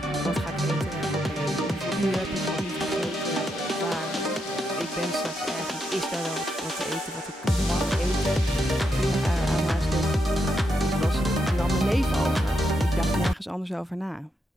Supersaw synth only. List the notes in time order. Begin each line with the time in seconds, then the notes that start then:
0.03 F#4 D5
0.14 D5
0.25 D5
0.36 A#4 D5
0.47 G4
0.58 G4
0.69 A#4 D5
0.81 G4
0.92 G4
1.03 G4
1.14 A#4 D5
1.25 G4
1.36 A#4 D5
1.47 G4
1.58 A#4 D5
1.70 G4
1.81 C5 D#5
1.92 G4
2.03 G4
2.14 G4 D#5
2.25 D#4
2.36 D#4
2.47 G4 D#5
2.58 D#4
2.70 D#4
2.81 D#4
2.92 G4 D#5
3.03 G4
3.14 G4 D#5
3.25 G4
3.36 G4 D#5
3.47 G4
3.58 D5 F#5
3.70 G4
3.81 G4
3.92 C5 D#5
4.03 G4
4.14 G4
4.25 C5 D#5
4.36 G4
4.47 G4
4.59 G4
4.70 G4 D#5
4.81 D#4
4.92 G4 D#5
5.03 D#4
5.14 G4 D#5
5.25 D#4
5.36 D#5 F#5
5.47 D#4
5.59 D#4
5.70 A#4 G5
5.81 G4
5.92 G4
6.03 A#4 G5
6.14 G4
6.25 G4
6.36 G4
6.47 D5 G5
6.58 A4
6.70 D5 G5
6.81 A4
6.92 F#5 A5
7.47 A#4 D5
7.58 G4
7.70 G4
7.81 A#4 D5
7.92 G4
8.03 G4
8.14 G4
8.25 A#4 D5
8.36 G4
8.47 A#4 D5
8.58 G4
8.70 A#4 D5
8.81 G4
8.92 C5 D#5
9.03 G4
9.14 G4
9.25 G4 D#5
9.36 D#4
9.47 D#4
9.59 G4 D#5
9.70 D#4
9.81 D#4
9.92 D#4
10.03 G4 D#5
10.14 G4
10.25 G4 D#5
10.36 G4
10.47 G4 D#5
10.59 G4
10.70 D5 F#5
10.81 G4
10.92 G4
11.03 D#5 G5
11.14 C5
11.25 C5
11.36 D#5 G5
11.47 C5
11.58 C5
11.70 C5
11.81 D#5 G5
11.92 A#4
12.03 D#5 G5
12.14 A#4
12.25 D#5 G5
12.36 A#4
12.47 G5 A#5
12.58 A#4
12.70 A#4
12.81 G5 A#5
12.92 D5
13.03 D5
13.14 G5 A#5
13.25 D5